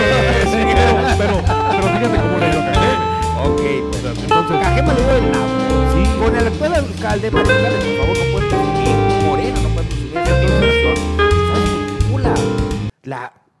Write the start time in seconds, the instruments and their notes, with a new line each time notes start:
Already playing: alto saxophone C5
0.06 upright bass C2
0.31 alto saxophone A#4
0.40 upright bass D2, hi-hat pedal, ride
0.46 alto saxophone G4
0.64 grand piano C3 A#3 E4 F4 G4
0.76 upright bass E2, ride
1.10 upright bass F2, hi-hat pedal, ride
1.34 kick, ride
1.45 upright bass G2, alto saxophone A4, ride
1.70 alto saxophone G4, snare
1.81 upright bass A#2, hi-hat pedal, ride
1.86 alto saxophone F4
2.04 grand piano D3 G3 C4 F4 A4, alto saxophone E4, ride
2.16 upright bass A2, alto saxophone D4
2.42 alto saxophone F4
2.51 upright bass G2, hi-hat pedal, ride
2.74 alto saxophone A4, kick, ride
2.86 upright bass F2
3.21 upright bass E2, hi-hat pedal, ride
3.44 grand piano D3 G3 C4 F4 A4, kick, ride
3.56 upright bass D2, ride
3.92 upright bass A#1, hi-hat pedal, ride
4.05 snare
4.15 snare, ride
4.27 upright bass G1, ride
4.31 alto saxophone A4
4.53 alto saxophone G4
4.62 upright bass C2, alto saxophone F4, hi-hat pedal, ride
4.86 grand piano C3 F3 A#3 E4 G4, alto saxophone C4, snare, ride
4.98 upright bass A1, ride
5.20 grand piano D3 G3 C4 F4 A4
5.33 upright bass A#1, hi-hat pedal, ride
5.46 snare
5.58 snare
5.68 upright bass C2, grand piano E3 A3 D4 G4 A#4, ride
5.92 ride
6.03 upright bass D2, hi-hat pedal, ride
6.27 grand piano D3 G3 C4 F4 A4, kick
6.39 upright bass E2, ride
6.52 snare
6.64 snare
6.75 upright bass F2, hi-hat pedal, ride
6.97 snare, ride
7.10 upright bass A#2, ride
7.33 grand piano D3 G3 C4 F4 A#4, alto saxophone G#4, kick
7.44 upright bass G#2, hi-hat pedal, ride
7.49 alto saxophone C5
7.57 snare
7.69 snare
7.79 upright bass G2, snare, ride
7.84 alto saxophone A#4
8.03 kick
8.14 upright bass C2, hi-hat pedal, ride
8.37 alto saxophone G#4, muted upright bass stroke, kick, ride
8.48 upright bass A#1, grand piano D#3 G#3 D4 G4 C5, ride
8.53 alto saxophone G4
8.62 snare
8.74 snare
8.85 upright bass G#1, grand piano D3 G3 C4 F4 A#4, hi-hat pedal, ride
9.08 snare
9.19 upright bass G1, ride
9.43 snare
9.54 upright bass A1, hi-hat pedal, ride
9.78 ride
9.90 upright bass A#1, ride
10.13 alto saxophone F4, muted upright bass stroke
10.25 upright bass C2, alto saxophone C5, hi-hat pedal, ride
10.47 grand piano F3 A#3 D#4 G#4 D5, ride
10.59 upright bass D2, alto saxophone A#4
10.84 grand piano D3 G3 C4 F4 G4
10.95 upright bass D#2, hi-hat pedal, ride
11.19 alto saxophone G#4
11.31 upright bass F2, ride
11.53 snare
11.65 upright bass G2, hi-hat pedal, ride
11.88 ride
11.99 upright bass G#2, ride
12.23 grand piano D3 G3 C4 F4 A#4, muted upright bass stroke, kick
12.36 upright bass A#2, hi-hat pedal, ride
12.58 kick, ride
12.70 upright bass G#2, ride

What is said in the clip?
pero, pero, pero fíjate cómo le ha ido a Cajeme. Ok, pues. Entonces- Cajema le dio el nabo, ¿eh? Sí. Con el actual alcalde Mariscales, por favor, no pueden presumir, Morena no puede presumir esa Entonces- administración. Y sabes que tuvo la, la